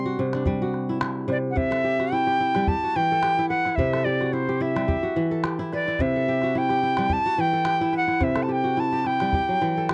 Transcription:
Already playing: C3 G3 G4 C6
0.06 F#4
0.19 C3
0.33 D4, calabash click
0.46 G3, calabash thump
0.62 F#4
0.74 calabash click
0.89 E4
1.01 E4, calabash click
1.28 C3 D5, calabash click
1.51 F#5
1.56 C3 E5, calabash thump
1.71 A4, calabash click
1.84 G4
2.00 F#4, calabash click
2.12 E4 G5
2.27 G4, calabash click
2.40 E4
2.55 G3, calabash click
2.67 G4 A5, calabash thump
2.84 F#4
2.96 E3 G5, calabash click
3.12 A4
3.23 G4, calabash click
3.39 E4
3.49 B4 F#5, calabash click
3.65 E4, calabash click
3.76 C3 E5, calabash thump
3.94 A4, calabash click
4.04 G4 D5
4.21 F#4, calabash click
4.25 D5
4.33 E4 C5
4.49 G4, calabash click
4.61 E4 E5
4.76 G3, calabash click
4.88 G4, calabash thump
5.03 F#4
5.16 E3, calabash click
5.31 A4
5.44 G4, calabash click
5.59 E4
5.73 B4 D5, calabash click
5.87 E4, calabash click
5.99 C3 E5, calabash thump
6.16 A4
6.28 G4
6.42 F#4, calabash click
6.55 E4 G5
6.69 G4, calabash click
6.83 E4
6.97 G3, calabash click
7.09 G4 A5, calabash thump
7.26 F#4
7.38 E3 G5, calabash click
7.53 A4
7.65 G4, calabash click
7.81 E4
7.93 B4, calabash click
7.97 F#5
8.08 E4, calabash click
8.20 C3 E5, calabash thump, calabash click
8.36 A4, calabash click
8.43 A5
8.49 G4 G5
8.64 F#4
8.77 E4 A5
8.92 G4, calabash click
9.05 E4 G5, calabash click
9.20 G3, calabash click
9.33 G4, calabash thump
9.49 F#3
9.61 E3, calabash click
9.77 A4
9.89 G4, calabash click

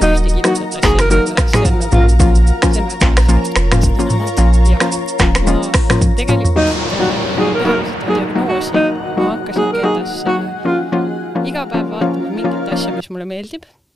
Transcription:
Already playing: F#4 A#4 A#5
0.01 D#1 F#3 A#3 D#4 F#4 F5, shaker
0.17 shaker
0.29 shaker
0.44 F#3 A#3 D#4 F#4, finger snap, cross-stick, shaker
0.55 shaker
0.72 shaker
0.82 F#1 F#3 A#3 D#4 F#4 G#4, finger snap, kick, cross-stick, clap, shaker
0.99 A#4, finger snap, cross-stick, shaker
1.10 F#3 A#3 D#4 F#4 A#4, shaker
1.26 shaker
1.37 finger snap, kick, cross-stick, shaker
1.53 F#3 A#3 D#4 F#4 G#4, finger snap, cross-stick, mid tom, shaker
1.65 kick, shaker
1.81 shaker
1.92 A#1 F3 A#3 C#4 F4 C#5, mid tom, shaker
2.09 shaker
2.19 F3 A#3 C#4 F4, kick, shaker
2.35 shaker
2.47 shaker
2.62 F3 A#3 C#4 F4, finger snap, kick, cross-stick, shaker
2.74 shaker
2.90 shaker
3.01 A#1 F3 A#3 C#4 F4, finger snap, kick, cross-stick, clap, shaker
3.17 finger snap, cross-stick, shaker
3.29 F3 A#3 C#4 F4, shaker
3.45 shaker
3.56 F1, finger snap, cross-stick, shaker
3.72 F3 A#3 C#4 F4, finger snap, cross-stick, mid tom, shaker
3.83 kick, shaker
3.99 F3 A#3 C#4 F4, shaker
4.10 mid tom, shaker
4.27 shaker
4.37 A#1 F3 A#3 C#4 F4, shaker
4.53 shaker
4.65 shaker
4.80 F3 A#3 C#4 F4, finger snap, cross-stick, shaker
4.92 shaker
5.08 shaker
5.19 D#1 F3 A#3 C#4 F4, finger snap, kick, cross-stick, clap, shaker
5.35 finger snap, cross-stick, shaker
5.47 F3 A#3 C#4 F4, shaker
5.63 shaker
5.74 finger snap, kick, cross-stick, open hi-hat, shaker
5.90 F3 A#3 C#4 F4, finger snap, cross-stick, mid tom, shaker
6.01 kick, high tom, shaker
6.18 shaker
6.28 F3 A#3 C#4 F4, mid tom, shaker
6.45 floor tom, shaker
6.56 F#3 A#3 D#4 F#4 A#4 F#5, downlifter
6.99 F#3 A#3 D#4 F#4
7.37 F#3 A#3 D#4 F#4 G#4
7.55 A#4
7.65 F#3 A#3 D#4 F#4 A#4
8.08 F#3 A#3 D#4 F#4 G#4
8.35 F#3 A#3 D#4 F#4
8.48 F#4
8.74 F#3 A#3 D#4 F#4 G#4
9.17 F#3 A#3 D#4 F#4
9.56 F#3 A#3 D#4 F#4 G#4
9.73 A#4
9.83 F#3 A#3 D#4 F#4 G#4
10.26 F#3 A#3 D#4 F#4
10.65 F3 A#3 C#4 F4 A#4 F5
10.92 F3 A#3 C#4 F4, swell
11.35 F3 A#3 C#4 F4
11.74 F3 A#3 C#4 F4
12.01 F3 A#3 C#4 F4
12.44 F3 A#3 C#4 F4
12.72 F3 A#3 C#4 F4

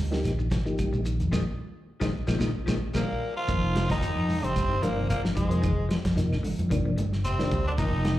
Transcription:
Already playing: D2
0.11 D3 F3 A#3 D#4 G4, snare, shekere
0.24 A#1, snare, closed hi-hat, high conga, claves, shekere
0.39 D#3, shekere
0.51 G#1 F3, kick, snare, closed hi-hat, high conga, shekere
0.65 D#3 F3 A#3 D#4 G4, shekere
0.78 kick, closed hi-hat, high conga, claves, shekere
0.93 A#1 F3, high conga, shekere
1.05 D#3, closed hi-hat, shekere
1.20 F2, closed hi-hat, shekere
1.32 A#1 A#2 D#3 F3 G#3 A#3 D#4, kick, snare, high conga, claves, shekere
2.00 A#1 A#2 D#3 F3 G#3 A#3 D#4, kick, snare, high conga, claves, shekere
2.27 A#1 A#2 D#3 F3 G#3 A#3 D#4, kick, snare, high conga, claves, shekere
2.39 A#1 A#2 D#3 F3 G#3 A#3 D#4, kick, snare, high conga, claves, shekere
2.66 A#1 A#2 D#3 F3 G#3 A#3 D#4, kick, snare, high conga, claves, shekere
2.93 A#1 A#2 D#3 F3 G#3 A#3 D#4, kick, snare, high conga, claves, shekere
3.37 F3 F4
3.48 F1 C3 D#3 F3 A#3 D#4, kick, closed hi-hat, low conga, claves, shekere
3.76 snare, closed hi-hat, high conga, claves, shekere
3.89 F1 D#3 F3 D#4, kick, snare, closed hi-hat
4.01 D#3, closed hi-hat, shekere
4.16 F2, claves
4.29 open hi-hat, high conga, low conga, shekere
4.42 F1 C3 D3 C4, closed hi-hat, low conga
4.56 G1, kick, closed hi-hat, high conga, claves, shekere
4.69 D#3
4.82 G1 A#2 F3 A#3 D4, closed hi-hat, high conga, shekere
4.96 C3 D#3 F3 A#3 C4
5.09 G1 A#2 A#3, closed hi-hat, claves, shekere
5.23 F3, snare
5.35 F2 G#2 D#3 G#3, kick, closed hi-hat, high conga, shekere
5.50 C3 F3 A#3 C4, closed hi-hat
5.62 F1 D#3, kick, closed hi-hat, low conga, claves, shekere
5.89 F3, snare, closed hi-hat, high conga, claves, shekere
6.05 F2, kick, snare, closed hi-hat
6.16 C3 D#3 F3 A#3 D#4, snare, closed hi-hat, shekere
6.31 G#1, snare, claves
6.43 D3, open hi-hat, high conga, low conga, shekere
6.59 F2, closed hi-hat, high conga, low conga
6.70 G1 C3 D#3 F3 A#3 D4, kick, closed hi-hat, high conga, claves, shekere
6.85 F3
6.98 G1 D3, closed hi-hat, high conga, shekere
7.13 snare
7.25 F1 C3 C4, closed hi-hat, claves, shekere
7.39 C3 D#3 F3 A#3 D4, snare
7.51 D2 G3, kick, closed hi-hat, shekere
7.67 D3 D4
7.78 F1 C3 D#3 F3 A#3 D#4, kick, closed hi-hat, low conga, claves, shekere
8.05 snare, closed hi-hat, high conga, claves, shekere

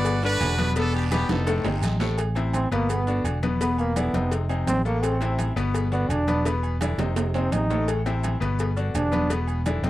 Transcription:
Already playing: G1 B2 B3 F#4 B4 D5
0.05 cowbell, high conga, low agogo, long guiro, maracas
0.23 D3 D4 F#4 B4, high conga, low agogo, maracas
0.40 E1, cowbell, high conga, low timbale, low agogo, short guiro, maracas
0.58 B2 B3 B4, cowbell, high conga, short guiro, maracas
0.76 B2 B3 D4 A4 B4, cowbell, low agogo, long guiro, maracas
0.94 G4, high conga, low agogo, maracas
1.11 B2 B3 G4 B4, cowbell, high conga, low agogo, short guiro, maracas
1.29 F1 C4 D#4 A4, cowbell, high bongo, high conga, high timbale, short guiro, maracas
1.47 A2 A3 A4, cowbell, high conga, high timbale, low agogo, long guiro, maracas
1.64 G1 C3 C4 D#4, low bongo, high conga, low timbale, low agogo, maracas
1.82 A1, cowbell, high conga, low agogo, short guiro, maracas
2.00 A2 A3 A4, low bongo, high conga, low timbale, short guiro, maracas
2.18 cowbell, high conga, low agogo, maracas
2.35 C3 C4 E4, cowbell, high conga, low agogo, maracas
2.53 C4, cowbell, high conga, low agogo, maracas
2.71 G1 B2 A#3 B3 B4, cowbell, high conga, maracas
2.89 B3, cowbell, high conga, low agogo, maracas
3.07 D3 D4 F#4, high conga, low agogo, maracas
3.24 E1, cowbell, high conga, low agogo, maracas
3.43 B2 B3 B4, cowbell, high conga, maracas
3.61 B2 B3 B4, cowbell, low agogo, maracas
3.78 A#3, high conga, low agogo, maracas
3.96 D3 B3 D4 E4, cowbell, high conga, low agogo, maracas
4.13 F1 C3 C4 D#4, cowbell, high conga, maracas
4.31 cowbell, high conga, low agogo, maracas
4.49 C3 C4 D#4, high conga, low agogo, maracas
4.67 A1 C4, cowbell, high conga, low timbale, low agogo, maracas
4.85 A2 A3 A#3 A4, maracas
5.03 C4, cowbell, high conga, low agogo, maracas
5.21 C3 C4 E4, cowbell, high conga, low agogo, maracas
5.39 cowbell, high conga, low agogo, maracas
5.56 G1 B2 B3 B4, cowbell, high conga, maracas
5.74 cowbell, high conga, low agogo, maracas
5.92 D3 B3 D4 F#4, high conga, low agogo, maracas
6.09 E1 D4, cowbell, high conga, low agogo, maracas
6.27 B2 B3 B4, cowbell, high conga, maracas
6.45 B2 B3 B4, cowbell, high timbale, low agogo, maracas
6.63 high conga, low agogo, maracas
6.81 D3 D4 E4, cowbell, high conga, high timbale, low agogo, maracas
6.98 F1 C3 C4 D#4, cowbell, high conga, low timbale, maracas
7.16 cowbell, low timbale, low agogo, maracas
7.34 C3 C4 D#4, high conga, low timbale, low agogo, maracas
7.52 A1 D#4, cowbell, high conga, low timbale, low agogo, maracas
7.70 A2 A3 A4, high conga, low timbale, maracas
7.88 cowbell, high conga, low agogo, maracas
8.06 C3 C4 E4, cowbell, high conga, low agogo, maracas
8.24 cowbell, high conga, low agogo, maracas
8.40 G1 B2 B3 B4, cowbell, high conga, maracas
8.59 cowbell, high conga, low agogo, maracas
8.76 D3 B3 D4 F#4, high conga, low agogo, maracas
8.94 E1 D4, cowbell, high conga, low timbale, low agogo, maracas
9.12 B2 B3 B4, cowbell, high conga, maracas
9.30 B2 B3 B4, cowbell, high conga, low agogo, maracas
9.47 high conga, low agogo, maracas
9.66 D3 D4 E4, cowbell, high conga, low agogo, maracas
9.82 F1 C3 C4 D#4, cowbell, high conga, maracas

